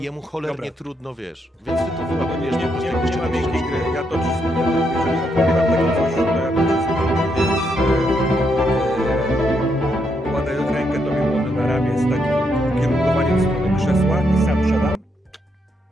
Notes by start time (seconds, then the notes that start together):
1.67 E2 E3 B3 E4 G4 B4 E5
1.77 E2 B3 E4 G4
1.89 B3 F#5
1.98 E2 B3 E4 G4
2.08 E2 B3 E4 G4 B4 G5
2.19 E2 B3 E4 G4
2.29 E2 B3 E4 G4 E5
2.50 E2 B3 E4 G4 B4 F#5
2.61 E2 B3 E4 G4
2.72 E4 G5
2.92 D#2 D#3 B3 F#4 A4 B4 F#5
3.02 D#2 B3 F#4 A4
3.12 B3 G5
3.23 D#2 B3 F#4 A4
3.32 D#2 B3 F#4 A4 B4 A5
3.42 D#2 B3 F#4 A4
3.53 D#2 B3 D#4 F#4 B4 B5
3.73 D#2 B3 F#4 A4 B4
3.83 D#2 B3 F#4 A4
3.93 B3 F#5
4.12 E2 E3 B3 E4 G4 B4 G5
4.23 E2 B3 E4 G4
4.34 E4
4.44 E2 B3 E4 G4
4.54 E2 B3 E4 G4 B4 G5
4.64 E2 B3 E4 G4
4.74 E2 B3 E4 G4 E5
4.94 E2 B3 E4 G4 B4
5.05 E2 B3 E4 G4
5.15 E4 A#4 F#5
5.35 E2 E3 A#3 E4 F#4 C#5 E5
5.46 E2 A#3 E4 A#4
5.55 E4
5.65 E2 A#3 E4 A#4
5.75 E2 A#3 E4 F#4 A#4 C#5 D#5
5.85 E2 A#3 E4 A#4
5.95 E2 A#3 C#4 E4 F#4 G#4 E5
6.15 E2 A#3 E4 F#4 C#5
6.26 E2 A#3 E4 A#4
6.34 E4
6.54 E2 E3 G3 E4 G4 B4 G5
6.66 E2 G3 E4 G4
6.75 E4
6.86 E2 G3 E4 G4 B5
6.95 E2 G3 E4 G4 B4 C6
7.06 E2 G3 E4 G4
7.15 E2 G3 B3 E4 G4 E5 B5
7.36 E2 G3 E4 G4 B4 E6
7.47 E2 G3 E4 G4
7.56 E4 D6
7.76 C2 C3 G3 E4 G4 C5 C6
7.87 C2 G3 E4 G4
7.96 C4 B5
8.07 C2 G3 E4 G4
8.16 C2 G3 E4 G4 C5 C6
8.28 C2 G3 E4 G4
8.36 C2 G3 C4 E4 G4 C5 G5
8.57 C2 G3 E4 G4 C5 A5
8.66 C2 G3 E4 G4
8.77 C4 G5
8.97 C2 C3 A3 E4 A4 C5
9.07 C2 A3 C4 E4
9.19 C4 D5
9.27 C2 A3 C4 E4
9.38 C2 A3 E4 A4 E5
9.48 C2 A3 C4 E4
9.59 C#2 C#3 A3 C#4 E4 C#5
9.81 C#2 A3 E4 G4 A4 F#5
9.92 C#2 A3 E4 G4
10.03 E4 G4 E5
10.24 D2 D3 A3 D4 F#4 A4 D5
10.35 D2 A3 D4 F#4
10.48 D4
10.58 D2 A3 D4 F#4
10.67 D2 A3 D4 F#4 A4
10.78 D2 A3 D4 F#4
10.88 D2 A3 D4 F#4 D5
11.10 A3 D4 F#4 G4 A4
11.14 D2
11.21 D2 A3 D4 F#4
11.33 G2 C4 D4 A4
11.41 B3
11.46 D4
11.50 B3 G4
11.54 B1 B3
11.93 B1 B3
12.12 D2 D4
12.51 C2 B2 C4
12.58 B3
12.62 D4
12.67 B3 G4
12.71 B1 B3
12.89 E2 E4
13.28 F#1 F#3 F#4
13.66 G1 D3 G3
13.71 A3
13.76 D4
13.80 A4
13.85 D2 F#3 A4 D5 A5
14.24 F#3
14.42 A3
14.80 F#2 G3
14.85 A3
14.89 D4